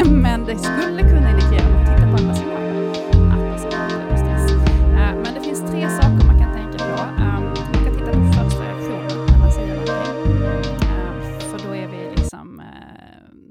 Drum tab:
HH |x--xx--xx--xx--x|x--xx--xx--xx--x|x--xx--xx--xx--x|x--xx--xx--xx--x|
SD |--------o-------|--------o-------|--------o-------|--------o-------|
BD |o-------o-------|o-------o-------|o-------o-------|o-------o-------|